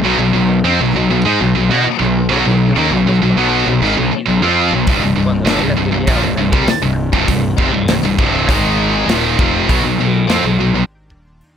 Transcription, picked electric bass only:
0.02 B1
0.18 B1
0.34 B1
0.64 F2
0.79 B1
0.94 B1
1.10 B1
1.25 G#2
1.41 B1
1.55 B1
1.69 B2
1.87 muted picked electric bass stroke
2.00 B1
2.31 B1
2.46 B1
2.77 D#2
2.91 B1
3.06 B1
3.23 B1
3.36 B1
3.66 B1
3.81 G#1
3.97 B1
4.13 muted picked electric bass stroke
4.28 B1
4.42 F2
4.72 B1
4.87 C1
5.02 C1
5.17 C1
5.47 G1
5.63 C1
5.77 C1
5.93 C1
6.07 A#1
6.22 C1
6.38 C1
6.52 C2
6.68 muted picked electric bass stroke
6.83 C1
7.13 C1
7.27 C1
7.58 F1
7.71 C1
7.87 C1
8.03 C1
8.18 C1
8.48 G#1
9.07 D#1
9.39 F1
9.69 B1
9.84 B1
9.99 B1
10.30 F2
10.44 B1
10.59 B1
10.73 B1

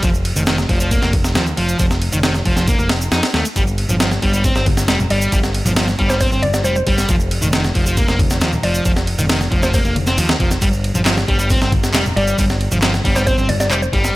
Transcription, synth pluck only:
5.11 D5
6.10 C5
6.21 C5
6.42 D5
6.54 D5
6.64 C5
6.76 C5
8.63 D5
9.63 C5
9.74 C5
12.16 D5
13.16 C5
13.27 C5
13.49 D5
13.60 D5
13.71 C5
13.82 C5

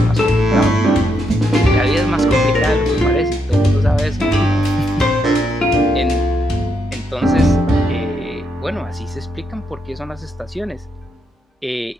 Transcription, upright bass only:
Already playing: A#1
0.15 muted upright bass stroke
0.28 A1
0.62 G1
0.83 muted upright bass stroke
0.96 F1
1.28 A1
1.63 G1
2.30 A#1
2.63 B1
2.97 C2
3.51 G2
3.64 G1
4.31 G1
5.00 A#1
5.71 C2
6.49 G1
7.22 E1
7.37 F1
7.69 F1

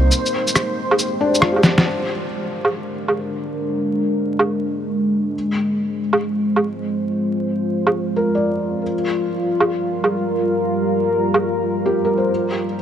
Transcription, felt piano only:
Already playing: C4
1.21 D4
1.40 F4
1.52 G4
1.86 C5
8.16 A#4
8.35 D5
11.86 G4
12.05 A#4
12.17 C5

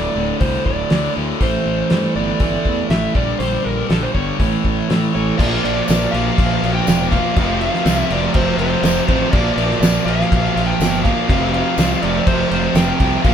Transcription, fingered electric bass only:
0.15 D1
0.41 C2
0.66 D1
0.91 D2
1.17 D2
1.40 A1
1.66 A1
1.91 G2
2.15 G1
2.40 G1
2.66 E2
2.89 A1
3.15 A#1
3.40 A#1
3.66 A#1
3.90 A#1
4.15 G1
4.39 A1
4.64 A1
4.90 A2
5.15 A1
5.39 A#1
5.64 A#1
5.89 A#1
6.13 A#1
6.38 A#1
6.63 A#1
6.88 E1
7.37 F1
7.85 C2
8.10 F1
8.35 F1
8.57 F1
8.82 F1
9.08 A1
9.33 A#1
9.57 A#1
9.80 A#1
10.06 A#1
10.31 A#1
10.56 A#1
10.80 G1
11.29 F1
11.78 C2
12.03 F1
12.27 F1
12.51 F1
12.74 F1
13.00 C2
13.24 A#1

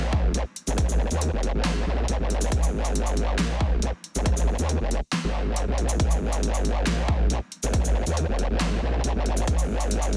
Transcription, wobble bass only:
Already playing: A#1
0.34 A#1
0.67 G#1
1.11 D#2
1.33 F#1
1.54 G#1
1.87 A#1
2.08 A#1
2.19 G#1
2.52 G#1
3.39 A#1
3.82 A#1
4.15 G#1
4.59 D#2
4.80 F#1
5.24 G#1
5.67 A#1
6.00 G#1
6.87 A#1
7.30 A#1
7.63 G#1
8.07 D#2
8.28 F#1
8.50 G#1
8.82 A#1
9.04 A#1
9.15 G#1
9.47 G#1

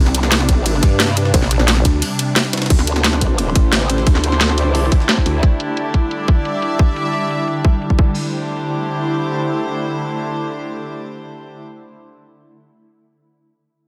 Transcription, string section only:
2.70 D4
2.92 G4 C5
5.82 D5
6.25 E5
7.99 D4
8.04 G4
8.26 C5

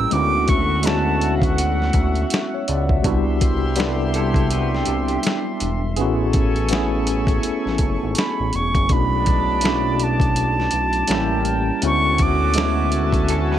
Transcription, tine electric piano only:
Already playing: G3 A#3 C#4 E4 G4
0.10 G#3 B3 C#4 E4
0.15 F4
0.21 F#4
0.84 G#3 B3 C#4 E4
0.88 F#4
2.54 C#5
2.68 D5
2.90 E5
3.02 G3 B3 D4 E4
3.07 F#4
3.76 G3 B3 D4 E4
3.80 A4
5.96 B3 C#4 E4 G#4
6.01 F#4
6.69 A3 B3 C#4 E4
6.74 G#4
8.89 A3 C#4 D4 E4
8.93 F#4
9.62 A3 C#4 D4 E4
9.67 F#4
11.08 G3 A#3 C#4 E4
11.12 G4
11.82 G#3 B3 C#4 E4
11.86 F#4
12.55 G#3 B3 C#4 E4
12.59 F#4

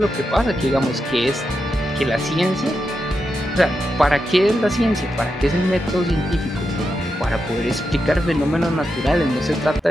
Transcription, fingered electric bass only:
0.56 A#1
1.49 C2
1.73 D2
2.17 D3
3.11 C2
3.55 B1
3.79 B1
4.71 B1
5.41 G1
5.74 G1
6.09 G1
6.54 A#1
6.99 F2
7.23 A#1
7.57 A#1
7.91 A#1
8.36 D2
8.83 A1
9.07 D2
9.39 D2
9.75 D2

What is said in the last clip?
lo que pasa, que digamos que es que la ciencia, o sea, ¿para qué es la ciencia? ¿Para qué es el método científico? Para poder explicar fenómenos naturales. No se trata